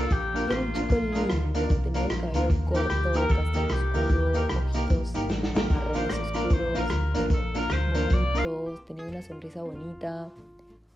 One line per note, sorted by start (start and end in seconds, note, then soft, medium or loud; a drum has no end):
0.00 0.14 A4 loud
0.10 0.45 A#1 medium
0.10 0.53 G4 loud
0.10 muted clean electric guitar stroke soft
0.10 kick loud
0.10 closed hi-hat medium
0.10 cabasa medium
0.34 0.46 A#3 medium
0.34 0.44 D4 medium
0.34 0.47 D4 medium
0.34 0.44 F4 medium
0.34 0.47 F4 medium
0.34 0.44 A#4 medium
0.34 0.47 A#4 medium
0.34 closed hi-hat medium
0.34 cabasa medium
0.50 0.84 A1 loud
0.50 1.56 F4 medium
0.50 cross-stick loud
0.50 closed hi-hat medium
0.50 cabasa medium
0.74 0.86 A#3 loud
0.74 0.84 D4 medium
0.74 0.86 D4 medium
0.74 0.84 F4 medium
0.74 0.87 F4 medium
0.74 0.87 A#4 loud
0.74 0.84 A#4 medium
0.74 closed hi-hat medium
0.74 cabasa medium
0.90 1.24 A#1 loud
0.90 kick loud
0.90 closed hi-hat medium
0.90 cabasa medium
1.14 1.26 A#3 medium
1.14 1.26 D4 medium
1.14 1.24 D4 medium
1.14 1.27 F4 medium
1.14 1.24 F4 medium
1.14 1.27 A#4 loud
1.14 1.25 A#4 medium
1.14 closed hi-hat medium
1.14 cabasa medium
1.29 1.65 D2 medium
1.29 cross-stick loud
1.29 closed hi-hat medium
1.29 cabasa medium
1.54 1.66 A#3 loud
1.54 1.64 D4 medium
1.54 1.66 D4 medium
1.54 1.67 F4 medium
1.54 1.64 F4 medium
1.54 1.67 A#4 loud
1.54 1.65 A#4 medium
1.54 closed hi-hat medium
1.54 cabasa medium
1.69 2.05 C2 medium
1.69 kick loud
1.69 closed hi-hat medium
1.69 cabasa medium
1.94 2.06 A#3 medium
1.94 2.06 D4 medium
1.94 2.04 D4 medium
1.94 2.07 F4 medium
1.94 2.04 F4 medium
1.94 2.07 A#4 loud
1.94 2.04 A#4 medium
1.94 closed hi-hat medium
1.94 cabasa medium
2.10 2.35 A#1 medium
2.10 cross-stick loud
2.10 closed hi-hat medium
2.10 cabasa medium
2.34 2.48 D2 medium
2.34 2.46 A#3 loud
2.34 2.44 D4 medium
2.34 2.46 D4 medium
2.34 2.46 F4 medium
2.34 2.44 F4 medium
2.34 2.47 A#4 loud
2.34 2.44 A#4 medium
2.34 closed hi-hat medium
2.34 cabasa medium
2.50 2.84 D#2 loud
2.50 kick loud
2.50 closed hi-hat medium
2.50 cabasa soft
2.74 2.86 A#3 medium
2.74 2.86 D#4 medium
2.74 2.84 D#4 medium
2.74 2.86 G4 medium
2.74 2.84 G4 medium
2.74 3.18 G4 loud
2.74 2.86 A#4 loud
2.74 2.84 A#4 medium
2.74 closed hi-hat medium
2.74 cabasa medium
2.90 3.24 D2 medium
2.90 cross-stick loud
2.90 closed hi-hat medium
2.90 cabasa medium
3.13 3.26 A#3 medium
3.13 3.26 D#4 medium
3.13 3.24 D#4 medium
3.13 3.27 G4 medium
3.13 3.24 G4 medium
3.13 3.27 A#4 loud
3.13 3.25 A#4 loud
3.13 3.33 A#4 loud
3.13 closed hi-hat medium
3.13 cabasa medium
3.29 3.64 D#2 medium
3.29 3.74 A4 loud
3.29 muted clean electric guitar stroke soft
3.29 kick loud
3.29 closed hi-hat medium
3.29 cabasa medium
3.54 3.66 A#3 medium
3.54 3.66 D#4 medium
3.54 3.64 D#4 medium
3.54 3.66 G4 medium
3.54 3.64 G4 medium
3.54 3.67 A#4 loud
3.54 3.65 A#4 medium
3.54 closed hi-hat medium
3.54 cabasa medium
3.69 3.91 C2 loud
3.69 4.76 G4 medium
3.69 cross-stick loud
3.69 closed hi-hat medium
3.69 cabasa medium
3.94 4.08 D2 loud
3.94 4.06 A#3 medium
3.94 4.03 D#4 medium
3.94 4.06 D#4 medium
3.94 4.06 G4 medium
3.94 4.04 G4 medium
3.94 4.06 A#4 loud
3.94 4.04 A#4 medium
3.94 open hi-hat medium
3.94 cabasa medium
4.09 4.44 D#2 loud
4.09 kick loud
4.09 closed hi-hat medium
4.09 cabasa medium
4.34 4.46 A#3 medium
4.34 4.46 D#4 medium
4.34 4.44 D#4 medium
4.34 4.46 G4 medium
4.34 4.44 G4 medium
4.34 4.46 A#4 loud
4.34 4.45 A#4 loud
4.34 closed hi-hat medium
4.34 cabasa medium
4.49 4.85 C2 medium
4.49 cross-stick loud
4.49 closed hi-hat medium
4.49 cabasa medium
4.73 4.86 A#3 medium
4.73 4.84 D#4 medium
4.73 4.86 D#4 medium
4.73 4.86 G4 medium
4.73 4.84 G4 medium
4.73 4.87 A#4 loud
4.73 4.84 A#4 medium
4.73 closed hi-hat medium
4.73 cabasa medium
4.90 5.12 A#1 medium
4.90 muted clean electric guitar stroke soft
4.90 kick loud
4.90 closed hi-hat medium
4.90 cabasa medium
5.14 5.28 G1 loud
5.14 5.26 A#3 medium
5.14 5.24 D#4 medium
5.14 5.26 D#4 medium
5.14 5.24 G4 medium
5.14 5.27 G4 medium
5.14 5.27 A#4 loud
5.14 5.24 A#4 medium
5.14 closed hi-hat medium
5.14 cabasa medium
5.29 5.52 A1 loud
5.29 snare medium
5.29 cabasa medium
5.43 snare medium
5.55 5.68 A1 loud
5.55 5.66 A#3 loud
5.55 5.66 D#4 medium
5.55 5.64 D#4 medium
5.55 5.67 G4 medium
5.55 5.64 G4 medium
5.55 5.67 A#4 loud
5.55 5.65 A#4 medium
5.55 snare loud
5.55 cabasa medium
5.70 6.04 A#1 medium
5.70 5.99 A#4 medium
5.70 kick loud
5.70 splash medium
5.70 cabasa medium
5.94 6.06 A#3 medium
5.94 6.03 D4 medium
5.94 6.06 D4 medium
5.94 6.04 F4 medium
5.94 6.07 F4 medium
5.94 6.04 A#4 medium
5.94 6.07 A#4 loud
5.94 6.14 C5 medium
5.94 closed hi-hat medium
5.94 cabasa medium
6.09 6.45 A1 medium
6.09 6.55 D5 medium
6.09 cross-stick loud
6.09 closed hi-hat medium
6.09 cabasa medium
6.34 6.46 A#3 medium
6.34 6.43 D4 medium
6.34 6.46 D4 medium
6.34 6.44 F4 medium
6.34 6.47 F4 medium
6.34 6.44 A#4 medium
6.34 6.47 A#4 loud
6.34 cross-stick medium
6.34 closed hi-hat medium
6.34 cabasa medium
6.50 6.72 A#1 medium
6.50 6.81 C5 medium
6.50 muted clean electric guitar stroke soft
6.50 kick loud
6.50 closed hi-hat medium
6.50 cabasa medium
6.74 6.89 A#1 medium
6.74 6.86 A#3 medium
6.74 6.84 D4 medium
6.74 6.86 D4 medium
6.74 6.86 F4 medium
6.74 6.84 F4 medium
6.74 6.87 A#4 loud
6.74 6.84 A#4 medium
6.74 closed hi-hat medium
6.74 cabasa medium
6.79 7.17 A#4 loud
6.90 7.12 D2 medium
6.90 cross-stick loud
6.90 closed hi-hat medium
6.90 cabasa medium
7.14 7.28 A1 loud
7.14 7.26 A#3 medium
7.14 7.24 D4 medium
7.14 7.26 D4 medium
7.14 7.26 F4 medium
7.14 7.24 F4 medium
7.14 7.27 A#4 loud
7.14 7.25 A#4 medium
7.14 closed hi-hat medium
7.14 cabasa medium
7.30 7.65 A#1 loud
7.30 7.60 A4 medium
7.30 kick loud
7.30 closed hi-hat medium
7.30 cabasa soft
7.54 7.66 A#3 medium
7.54 7.66 D4 medium
7.54 7.64 D4 medium
7.54 7.67 F4 medium
7.54 7.64 F4 medium
7.54 7.67 A#4 loud
7.54 7.65 A#4 medium
7.54 closed hi-hat medium
7.54 cabasa medium
7.59 7.74 A#4 loud
7.70 8.04 D2 medium
7.70 8.15 C5 loud
7.70 cross-stick loud
7.70 closed hi-hat medium
7.70 cabasa medium
7.94 8.06 A#3 medium
7.94 8.06 D4 medium
7.94 8.04 D4 medium
7.94 8.06 F4 medium
7.94 8.04 F4 medium
7.94 8.06 A#4 loud
7.94 8.05 A#4 medium
7.94 closed hi-hat medium
7.94 cabasa medium
8.10 8.45 C2 loud
8.10 muted clean electric guitar stroke soft
8.10 kick loud
8.10 closed hi-hat medium
8.10 cabasa medium
8.14 8.40 D5 loud
8.34 8.45 A#3 medium
8.34 8.45 D4 medium
8.34 8.44 D4 medium
8.34 8.45 F4 medium
8.34 8.44 F4 medium
8.34 8.45 A#4 loud
8.34 8.45 A#4 medium
8.34 closed hi-hat medium
8.34 cabasa medium
8.38 8.45 F5 loud